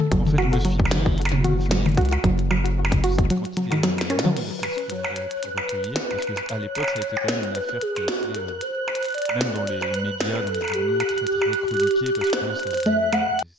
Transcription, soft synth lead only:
4.10 A#4
4.37 B4
4.90 C#5
5.43 B4
6.49 C#5
7.55 B4
7.82 G#4
8.08 F#4
8.35 A#4
8.61 C5
9.15 D5
9.68 C5
9.94 B4
10.47 A4
10.74 G4
12.33 C5
12.86 E5
13.13 F#5
13.39 G5

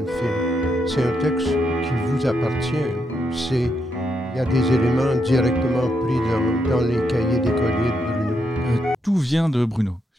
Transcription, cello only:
0.08 E2
0.90 E2
1.45 E2
2.27 B2
3.09 E2
3.91 F#2
4.46 E2
5.28 E2
6.10 E2
6.92 E2
7.47 E2
8.29 B2

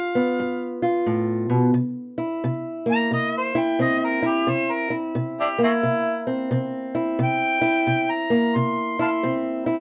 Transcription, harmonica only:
Already playing: F5
2.91 A#5
3.13 D#5
3.37 C5
3.59 G5
3.81 D#5
4.04 A#4
4.27 G4
4.50 C5
4.72 A#4
5.40 D4 E4 G4
5.64 A3 C4 E4
7.23 G5
8.11 A#5
8.57 C6
9.01 F5 A5 C6

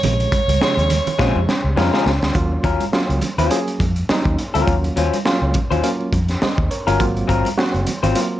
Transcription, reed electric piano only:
0.03 C3 C#3 F3 G#3
0.61 C3 C#3 F3 G#3
1.19 C3 C#3 F3 G#3
1.77 C#3 F3 G#3 C4
2.35 F#3 A#3 C#4 F4
2.93 F#3 A#3 C#4 F4
3.51 F#3 A#3 C#4 G#4
4.09 F#3 A#3 C#4 D#4
4.67 F#3 A#3 C#4 F4
5.25 F#3 A#3 C#4 F4
5.84 F#3 A#3 C#4 F4
6.42 C5 D#5
6.71 A#4 C#5
6.87 F#4 A#4
6.99 F#3 A#3 C4 F4
7.58 F#3 A#3 C4 F#4
8.15 F#3 A#3 C4 F4

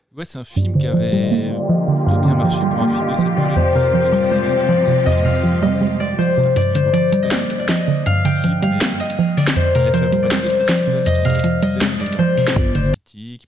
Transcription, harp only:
0.57 D5
0.75 C5
0.93 D5
1.23 D#5
1.31 D5
1.60 D5
1.69 D#5
2.06 F5
2.25 G5
2.63 F5
3.00 D#5
3.37 D5
3.56 C5
3.75 A#4
3.94 C5
4.22 D5
4.31 C5
4.60 C5
4.68 D5
5.06 D#5
5.25 F5
5.62 D#5
6.00 D5
6.19 C5
6.56 D5
6.75 C5
6.93 D5
7.23 D#5
7.31 D5
7.60 D5
7.69 D#5
8.06 F5
8.25 G5
8.63 F5
9.00 D#5
9.37 D5
9.56 C5
9.75 A#4
9.94 C5
10.23 D5
10.31 C5
10.60 C5
10.69 D5
11.06 D#5
11.25 F5
11.62 D#5
12.00 D5
12.19 C5
12.57 D5
12.75 C5

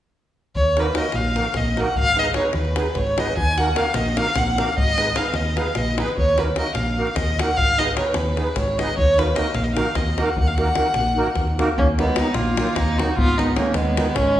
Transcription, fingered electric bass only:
0.56 D#2
1.14 A#1
1.56 A#1
1.97 G#1
2.54 D#2
2.96 G#1
3.37 D#2
3.94 A#1
4.36 A#1
4.78 G#1
5.33 D#2
5.76 A#1
6.19 D#2
6.75 A#1
7.17 D#2
7.58 G#1
8.16 D#2
8.56 G#1
8.98 D#2
9.55 A#1
9.96 D#2
10.37 D#2
10.96 A#1
11.36 D#2
11.78 D#2
12.35 A#1
12.76 D#2
13.17 G#1
13.74 D#2
14.15 G#1

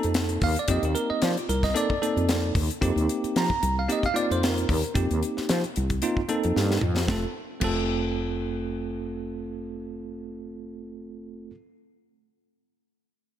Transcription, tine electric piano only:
Already playing: A#3 C4 D#4 A4
0.44 F5
0.59 D5
0.68 A#3 C4 D#4 G4 D#5
0.85 G4
0.95 A#4
1.10 D#5
1.22 D5
1.39 F4
1.49 A#4
1.64 D#5
1.74 A#3 C4 D#4 A4 D5
2.02 A#3 C4 D#4 A4
2.81 A#3 C4 D#4 G4
3.37 A#5
3.79 F5
3.88 A#3 C4 D#4 G4 D#5
4.06 F5
4.14 A#3 C4 D#4 F4 D5
4.32 C5
4.44 A#4
4.94 A#3 C4 D#4 G4
6.03 A#3 C4 D#4 F4
6.29 A#3 C4 D#4 A4
7.08 A3 C4 F4 A4
7.60 A3 C4 F4
7.64 A4

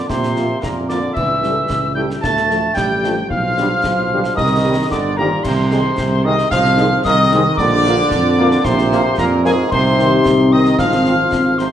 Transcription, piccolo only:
0.10 C6
0.63 A#5
0.89 D6
1.16 E6
1.95 G6
2.24 A6
2.78 G6
3.31 F6
4.36 D#6
4.91 D6
5.17 A#5
5.44 C6
6.25 D#6
6.51 F6
7.04 D#6
7.57 D6
8.65 C6
9.19 A#5
9.45 G#5
9.71 C6
10.52 D#6
10.79 F6
11.58 C6

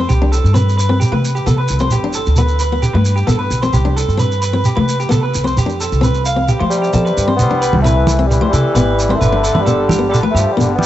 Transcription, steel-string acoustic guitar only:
0.22 D4
0.54 C4
0.89 C4
1.12 A3
1.46 B3
1.80 C4
2.04 D4
2.38 B3
2.72 B3
2.95 A3
3.27 B3
3.63 C4
3.85 D4
4.17 C4
4.53 C4
4.77 A3
5.09 B3
5.44 C4
5.66 D4
6.01 C4
6.36 C4
6.60 A3
6.93 B3
7.28 C4
7.51 D4
7.84 C4
8.19 C4
8.41 A3
8.76 B3
9.10 C4
9.32 D4
9.66 B3
9.99 B3
10.23 A3
10.57 B3

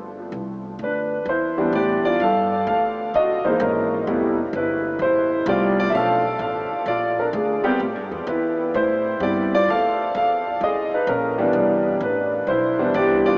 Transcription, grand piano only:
0.83 D4 B4
1.29 E4 C5
1.57 E3 G3 B3 D4
1.75 G4 D5
2.05 F4 D5
2.21 A4 F5
2.68 A4 F5
3.15 F#4 D#5
3.44 E3 G#3 A#3 D#4 C5
3.61 C#4 A#4
4.07 G3 A3 B3 E4
4.56 E4 B4
5.02 E4 C5
5.47 G3 A3 B3 F4 D5
5.51 F4
5.80 F4 D5
5.90 F3 A3 C#4 D4 E5
5.95 A4 F5
6.41 A4 F5
6.88 F4 D5
7.19 D4 A#4
7.34 D4 G#4
7.64 G3 B3 C4 G4
8.28 E4 B4
8.75 E4 C5
9.21 G3 B3 C4 E4 G4 D5
9.54 F4 D5
9.70 A4 F5
10.16 A4 F5
10.63 G#4 D#5
10.94 D#4 B4
11.09 C#4 A#4
11.38 E3 G3 B3 D4
12.03 D4 B4
12.48 E4 C5
12.79 E3 G3 B3 D4
12.95 G4 D5
13.26 F4 D5

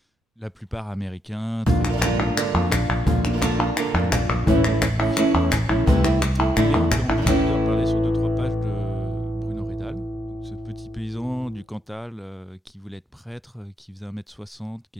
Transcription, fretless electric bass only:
1.67 A#1
2.54 F2
2.72 A#1
2.89 A#1
3.07 A#1
3.94 F2
4.12 A#1
4.29 A#1
4.47 A1
5.34 E2
5.52 A1
5.70 A#1
5.87 C2
6.57 A1
6.74 E2
6.91 A1
7.09 A1
7.26 A1

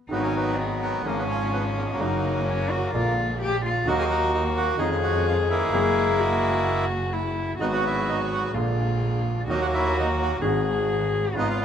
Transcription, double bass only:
0.10 G#1
1.05 G#1
2.00 F#1
2.93 A#1
3.87 D#2
4.80 F2
5.72 F#1
7.60 G#1
8.55 A#1
9.49 D#2
10.42 G#1
11.36 G#1

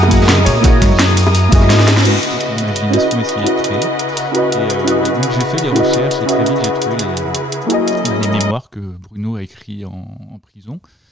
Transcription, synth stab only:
Already playing: A#3 E4 F#4 G#4 D#5 E5
0.08 A#3 E4 F#4
0.13 G#4 D#5
0.61 A#3 E4 F#4
0.66 G#4 D#5
1.49 A#3 E4 F#4
1.54 G#4 D#5
2.02 C#4 E4 F#4
2.07 B4 D#5
2.90 C#4 E4 F#4
2.95 B4 D#5
3.43 C#4 E4 F#4
3.48 B4 D#5
4.31 C#4 E4 F#4
4.36 B4 D#5
4.84 C#4 E4 F#4
4.90 B4 D#5
5.72 C#4 E4 F#4
5.78 B4 D#5
6.26 C#4 E4 F#4
6.31 B4 D#5
7.67 A#3 E4 F#4
7.72 G#4 D#5

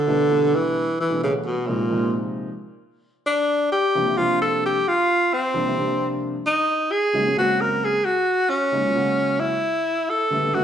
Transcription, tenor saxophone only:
Already playing: D3
0.55 E3
1.00 E3
1.24 C#3
1.46 B2
1.67 A#2
3.27 D4
3.72 G4
4.17 F4
4.42 A4
4.66 G4
4.88 F4
5.34 C4
6.47 D#4
6.92 G#4
7.38 F#4
7.61 A#4
7.85 G#4
8.05 F#4
8.50 C#4
9.40 E4
10.10 A4
10.55 F#4

